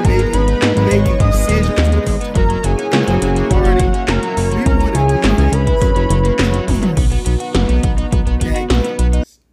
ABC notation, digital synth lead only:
X:1
M:4/4
L:1/16
Q:1/4=104
K:B
V:1 name="Digital synth lead"
a2 b4 c'2 d'6 z2 | a2 g6 f4 a3 z | a2 g2 g2 b8 z2 | z16 |]